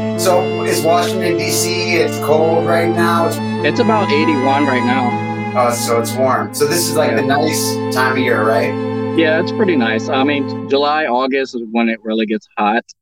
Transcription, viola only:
0.00 0.17 A3 soft
0.16 0.34 F3 soft
0.33 0.53 D3 soft
0.51 0.72 F3 soft
0.70 0.90 A3 soft
0.89 1.07 D4 soft
1.06 1.26 A3 soft
1.24 1.41 F3 soft
1.42 1.62 D3 soft
1.61 1.81 F3 soft
1.80 2.01 A3 soft
2.00 2.19 D4 soft
2.18 2.39 A3 soft
2.37 2.59 F3 soft
2.58 2.77 D3 soft
2.76 2.99 F3 soft
2.97 3.20 A3 soft
3.18 3.41 D4 soft
3.39 3.61 A3 soft
3.59 3.79 F3 soft
3.79 4.02 E3 soft
4.01 4.23 G#3 soft
4.22 4.44 B3 soft
4.43 4.67 D4 soft
4.65 4.90 B3 soft
4.88 5.13 G#3 soft
5.12 5.38 E3 soft
5.37 5.63 G#3 soft
5.62 5.87 B3 soft
5.85 6.12 D4 soft
6.11 6.38 B3 soft
6.37 6.58 G#3 soft
6.59 10.53 C4 soft

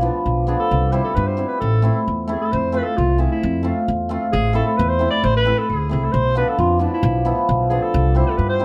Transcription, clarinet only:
0.00 0.11 E4 medium
0.48 0.59 G#4 medium
0.60 0.94 A4 medium
0.93 1.04 C5 medium
1.04 1.17 A4 medium
1.16 1.28 B4 medium
1.27 1.48 C5 medium
1.48 1.60 B4 medium
1.60 2.03 A4 medium
2.32 2.41 G#4 medium
2.41 2.54 A4 medium
2.53 2.76 C5 loud
2.75 2.81 B4 medium
2.82 2.98 A4 medium
2.82 2.85 B4 medium
2.97 3.21 F4 medium
3.20 3.31 E4 medium
3.32 3.74 E4 medium
4.33 4.54 G#4 loud
4.55 4.66 A4 loud
4.67 4.79 A4 medium
4.78 4.90 B4 medium
4.89 5.10 C5 medium
5.11 5.25 D5 loud
5.24 5.35 C5 loud
5.37 5.60 B4 loud
5.59 5.71 A4 medium
5.69 5.91 G#4 medium
5.91 6.06 G#4 medium
6.04 6.14 A4 medium
6.12 6.36 C5 loud
6.37 6.51 B4 medium
6.49 6.59 A4 medium
6.60 6.81 F4 medium
6.80 6.92 E4 medium
6.94 7.35 E4 medium
7.70 7.84 G#4 medium
7.82 8.18 A4 medium
8.17 8.26 C5 medium
8.27 8.39 A4 medium
8.38 8.48 B4 medium
8.49 8.64 C5 loud

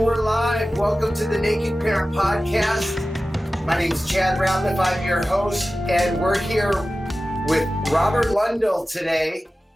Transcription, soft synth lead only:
0.00 0.74 A4 medium
0.72 2.24 A#4 medium
2.23 2.61 F4 medium
2.60 3.72 G4 medium
4.10 4.86 G5 loud
4.85 5.60 F5 medium
5.61 6.69 F5 medium
6.72 7.07 G5 medium
7.10 7.86 A5 loud
7.84 8.34 G5 medium

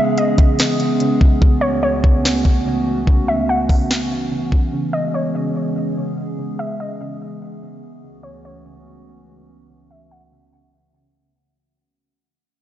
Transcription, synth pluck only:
0.00 0.17 E5 medium
0.18 1.38 D#5 medium
1.61 1.81 C#5 medium
1.83 3.03 C#5 medium
3.28 3.48 E5 medium
3.49 4.28 F#5 medium
4.93 5.13 D#5 medium
5.14 6.34 C#5 medium
6.59 6.79 E5 medium
6.80 8.00 D#5 medium
8.23 8.44 C#5 medium
8.45 9.65 C#5 medium
9.91 10.10 E5 medium
10.11 10.90 F#5 medium

